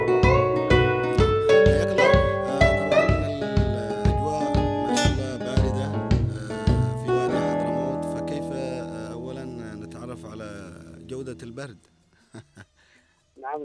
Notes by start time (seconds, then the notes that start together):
Already playing: B2 D#3 A3 D#4 B4
0.08 F#4
0.23 B2 C#5, kick
0.56 D#4
0.70 B2 F#4 B4, kick
1.03 D#4
1.18 A2 A4, kick
1.49 G3 C#5
1.66 A2, kick
1.98 G4 C#5
2.14 A2, kick
2.48 C#4
2.61 G2 E5, kick
2.92 F#2 E5
3.09 E2, kick
3.41 G#3
3.57 E2, kick
3.90 G#4
4.05 E2, kick
4.40 D4
4.54 E2 G#4, kick
4.89 B3
4.97 D4
5.05 E2, kick
5.40 G#3
5.57 G#2, kick
5.93 A2
6.11 B2, kick
6.50 A3
6.67 B2, kick
7.08 F#4
7.27 E2 E3 G#3
7.32 D4 G#4